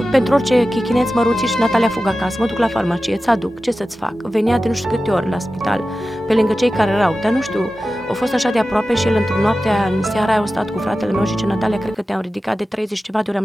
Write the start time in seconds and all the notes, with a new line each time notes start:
Already playing: A1 F#4
0.19 F#3 C#4 F#4 A4
0.55 F#3 C#4 F#4
0.92 G#1 C5
1.31 F#3 D#4 G#4
1.70 F#3 D#4 G#4
2.09 C#2 C#5
2.49 E3 E4 G#4
2.89 E3 E4 G#4
3.29 E3 E4 G#4
3.69 E3 E4 G#4
4.09 E3 E4 G#4
4.46 F#1 F#2 F#4 F#5
4.84 C#3 A4 A5
5.24 F#3
5.61 C#4 A4 C#5 C#6
6.00 F#4
6.36 C#4 B4 B5
6.73 G#1 G#2 A4 C#5 A5
7.12 G#3
7.49 F3
7.78 A5
7.83 B3 G#4 B4 G#5
8.22 C#4 C#5
8.59 B3 B4
8.94 F#1 F#2 A4 A5
9.31 C#3 C#5 C#6
9.70 F#3
10.04 A3 A4 E5 E6
10.44 C#4
10.78 A3 D5 D6
11.14 A1 A2 A4 C#5 C#6
11.52 F#3
11.87 A3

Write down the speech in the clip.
Pentru orice chichineț mărunțit și Natalia fugă acasă, mă duc la farmacie, îți aduc, ce să-ți fac? Venea de nu știu câte ori la spital, pe lângă cei care erau, dar nu știu, au fost așa de aproape și el într-o noapte, în seara aia, a stat cu fratele meu și ce Natalia, cred că te-am ridicat de 30 ceva de ori am